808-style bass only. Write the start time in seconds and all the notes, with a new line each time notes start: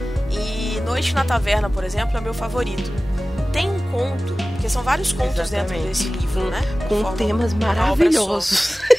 Already playing: E1
0.16 E1
0.76 E2
1.37 E1
1.57 E1
1.97 F#1
2.58 F#1
2.98 F#1
3.28 C#2
3.38 F#2
4.59 F#1
5.19 E1
5.50 E2
5.65 E1
5.80 E1
6.20 E1
6.60 E1
7.21 E2
7.81 E1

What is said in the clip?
E Noite na Taverna, por exemplo, é meu favorito. Tem um conto, porque são vários contos dentro Exatamente. desse livro, com, né? Com temas maravilhosos.